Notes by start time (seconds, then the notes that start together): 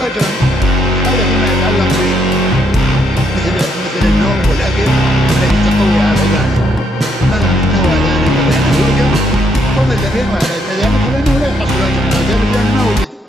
Already playing: C4 C5 G5
0.19 snare, crash
0.40 C1 C2
0.62 F#1 F#2 F#3, kick, crash
1.05 crash
1.47 crash
1.90 snare, crash
2.32 crash
2.52 C1 C2
2.74 C1 C2 C3 A#4, kick, crash
2.96 C1 C2
3.16 C1 C2, crash
3.59 snare, crash
4.01 G#1 G#2 G#3, kick, crash
4.24 C1 C2
4.44 C1 C2, kick, crash
4.86 C1 C2 C3, crash
5.29 snare, crash
5.49 G#1 G#2 G#3, kick
5.71 crash
6.14 G1 G2 G3, snare
6.36 C1 C2
6.56 high tom
6.77 high tom
7.01 snare
7.21 C1 C2
7.42 F#1 F#2 F#3, mid tom
7.63 mid tom
7.84 D#1 D#2 D#3, mid tom
8.26 C#1 C#2 C#3, mid tom
8.49 C1 C2 C3, snare
8.70 C#1 C#2 C#3, snare
9.13 G1 G2 G3, snare
9.34 G#1 G#2 G#3, kick
9.55 C1 C2 C3 C4 C5 G5, kick, ride
9.76 C1 C2
9.98 C1 C2, ride
10.40 snare, ride
10.83 G#1 G#2 G#3, kick, ride
11.05 C1 C2
11.26 C1 C2, kick, ride
11.69 C1 C2 C3, ride
12.11 snare, ride
12.32 G#1 G#2 G#3, kick
12.54 ride
12.78 snare
12.97 G1 G2 G3, kick, ride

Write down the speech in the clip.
أجرا. هذا فيما يتعلق ب مثل مثل النوم والأكل من أجل التقوي على العبادة. من نوى ذلك فإنه يؤجر. ومن لم ينوى على ذلك فإنه لا يحصل أجرا على ذلك لأنه ما وجد